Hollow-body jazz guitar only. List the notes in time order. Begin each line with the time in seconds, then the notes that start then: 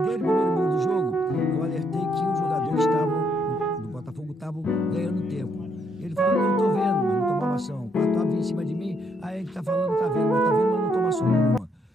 Already playing: D3 C4 E4 F#4
0.21 C4 E4 F#4
1.30 C#3
1.34 E3 B3
1.41 D#4
2.71 E3 B3 D#4
4.64 G#2 F#3 B3
4.69 D4
6.27 G3
6.31 B3 F4
6.38 A4
7.94 F#3 A3 E4 G#4
10.15 A3 E4 G#4
11.22 B2
11.26 A3 C#4
11.33 D#4